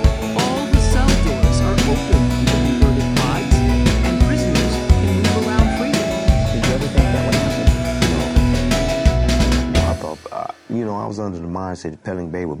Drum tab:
RD |x--x--x--x--x--x--x--x--|x--x--x--x--x--x--x--x--|x--x--x--x--x--x--x--x--|x--x--x--x--x--x--x--x--|
HH |------------------------|------------------------|------------------------|------------------------|
SD |------o-----------o--o--|------o-----------o-----|---o--o-----------o--o--|------o--o--------o--o--|
BD |o-----------o-----------|o-----------o-----------|o-----------o-----o-----|o-----------o-----------|

RD |x--x--x--x--x--x--x--x--|x--x--x--x--x--x--x--x--|x--x--x--x--------------|------------------------|
HH |------------------------|------------------------|------------------------|o-----------------------|
SD |------o-----------o--o--|------o--o--o-----o--o--|---o--o--o--o---o-o-o---|o-----------------------|
BD |o-----------o-----------|o-----------o-----------|o-----------o-----o-----|------------------------|